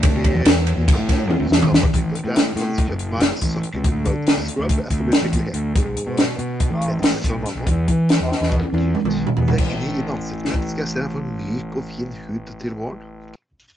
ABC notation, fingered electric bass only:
X:1
M:9/8
L:1/16
Q:3/8=94
K:Emix
V:1 name="Fingered electric bass" clef=bass
D,,3 E,, E,,3 E,, D,, A,,3 E,, D,, E,, z E,, z | A,,,2 z A,,3 A,,3 F,,,3 F,,, z A,,,2 z C,, | D,,2 D,3 D,, z D,,2 z D,,2 z A,,,2 z D,,2 | B,,,2 z B,,3 B,,3 A,,,3 A,,, z B,,,2 z B,,, |
E,,2 E,3 E,, z E,,2 z E,,2 z B,,,2 z E,,2 | A,,,16- A,,,2- | A,,,16- A,,,2 |]